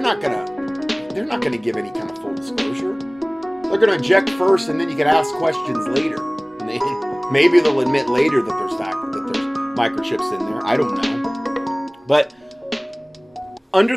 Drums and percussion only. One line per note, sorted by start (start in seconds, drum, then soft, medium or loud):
0.05 closed hi-hat medium
0.26 closed hi-hat medium
0.47 closed hi-hat medium
0.68 closed hi-hat soft
0.75 closed hi-hat medium
0.82 closed hi-hat medium
0.89 snare loud
0.89 closed hi-hat medium
1.10 closed hi-hat medium
1.32 closed hi-hat medium
1.42 cross-stick loud
1.42 snare medium
1.53 closed hi-hat medium
1.74 closed hi-hat medium
1.95 closed hi-hat soft
1.95 open hi-hat medium
2.02 closed hi-hat medium
2.09 closed hi-hat medium
2.16 closed hi-hat medium
2.37 closed hi-hat medium
2.58 snare loud
2.58 closed hi-hat medium
2.79 closed hi-hat medium
3.00 closed hi-hat medium
3.22 closed hi-hat medium
3.43 closed hi-hat medium
3.64 open hi-hat medium
3.85 closed hi-hat medium
3.92 closed hi-hat medium
3.99 closed hi-hat medium
4.06 closed hi-hat medium
4.13 closed hi-hat medium
4.20 closed hi-hat medium
4.27 snare loud
4.27 closed hi-hat medium
4.48 closed hi-hat medium
4.59 closed hi-hat medium
5.12 closed hi-hat medium
5.33 closed hi-hat soft
5.33 open hi-hat medium
5.40 closed hi-hat medium
5.47 closed hi-hat medium
5.54 closed hi-hat medium
5.75 closed hi-hat medium
5.96 snare loud
5.96 closed hi-hat medium
6.17 closed hi-hat medium
6.38 closed hi-hat medium
6.60 closed hi-hat medium
6.81 closed hi-hat medium
7.02 closed hi-hat medium
7.23 closed hi-hat medium
7.44 closed hi-hat soft
7.51 closed hi-hat medium
7.58 closed hi-hat medium
7.65 snare loud
7.65 closed hi-hat medium
7.86 closed hi-hat medium
8.07 closed hi-hat medium
8.18 cross-stick loud
8.18 snare medium
8.29 closed hi-hat medium
8.50 closed hi-hat medium
8.71 closed hi-hat soft
8.71 open hi-hat medium
8.78 closed hi-hat medium
8.85 closed hi-hat medium
8.92 closed hi-hat medium
9.13 closed hi-hat medium
9.34 snare loud
9.34 closed hi-hat medium
9.55 closed hi-hat medium
9.77 closed hi-hat medium
9.98 closed hi-hat medium
10.19 closed hi-hat medium
10.40 open hi-hat medium
10.61 closed hi-hat medium
10.68 closed hi-hat medium
10.75 closed hi-hat medium
10.82 closed hi-hat medium
10.89 closed hi-hat medium
10.96 closed hi-hat medium
11.03 snare loud
11.03 closed hi-hat medium
11.24 closed hi-hat medium
11.35 closed hi-hat medium
11.45 cross-stick medium
11.45 closed hi-hat medium
11.56 cross-stick loud
11.67 closed hi-hat medium
11.88 closed hi-hat medium
12.09 closed hi-hat soft
12.16 closed hi-hat medium
12.23 closed hi-hat medium
12.30 closed hi-hat medium
12.51 closed hi-hat medium
12.72 snare loud
12.72 closed hi-hat medium
12.93 closed hi-hat medium
13.15 closed hi-hat medium
13.36 closed hi-hat medium